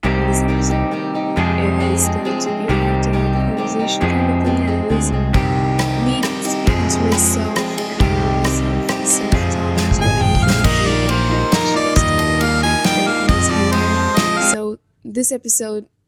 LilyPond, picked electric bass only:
\new Staff \with { instrumentName = "Picked electric bass" } { \clef bass \time 3/4 \key c \minor \tempo 4 = 136 c,2 r4 | f,2 r4 | c,2 r4 | f,2 d,8 c,8 |
r2. | f,2 r4 | c,2 r4 | f,4. g,,8 aes,,8 bes,,8 |
bes,,2 r4 | ees,2 r4 | f,2 r4 | }